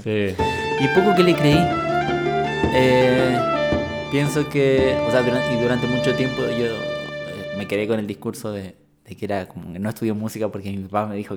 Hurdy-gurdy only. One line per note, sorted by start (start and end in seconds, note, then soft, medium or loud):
0.39 0.78 A5 medium
0.78 0.98 G5 medium
0.98 1.17 F5 medium
1.17 1.35 E5 medium
1.35 1.54 D5 medium
1.54 1.72 F5 medium
1.72 1.92 E5 medium
1.92 2.02 F5 medium
2.01 2.11 G5 medium
2.11 2.47 F5 medium
2.47 2.65 A5 medium
2.65 3.01 A5 medium
3.01 3.19 G5 medium
3.19 3.38 F5 medium
3.38 3.56 E5 medium
3.56 3.74 D5 medium
3.74 4.41 D5 medium
4.79 7.57 D5 medium